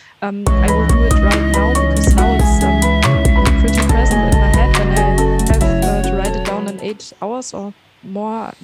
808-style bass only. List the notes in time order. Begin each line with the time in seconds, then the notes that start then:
0.47 C#2
0.89 C#2
1.11 C#2
2.07 C#2
2.39 C#2
3.04 C#3
3.14 C#2
3.25 C#2
3.47 C#2
3.89 F#1
4.22 E1
4.32 F#1
4.54 F#1
5.50 F#1
6.14 E1